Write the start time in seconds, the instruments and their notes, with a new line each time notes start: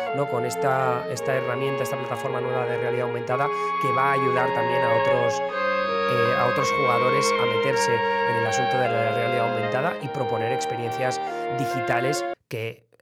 Already playing: cello A#2, viola C#5
0.06 cello F2, violin A4 F5, viola A4
0.80 violin D#5
1.18 cello A#2, violin G#4 C#5, viola A#4
1.56 viola G#4
1.90 viola G#4
2.27 viola A#4
3.30 cello F2, violin G#4 C#6, viola G#4
4.37 viola C#5, violin A#5
5.12 violin G#5
5.52 cello G2, viola C5, violin C#5 D#6
5.91 viola A#4
6.25 viola C5
6.61 cello G#2, viola A#4, violin C5 C#6
7.35 violin C6
7.72 cello G2, violin C#5 A#5
8.48 violin G5
8.84 cello G#2, viola G#4, violin C5 F5
9.63 violin D#5
10.03 cello D#2, viola A#4, violin A#4 G5
10.86 violin G4 G5
11.27 violin F4 F5, viola A#4
11.71 viola C5
12.14 viola C#5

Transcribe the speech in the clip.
¿no? Con esta, esta herramienta, esta plataforma nueva de realidad aumentada que va a ayudar también a otros eh, a otros jugadores a meterse en el asunto de la realidad aumentada y proponer experiencias digitales que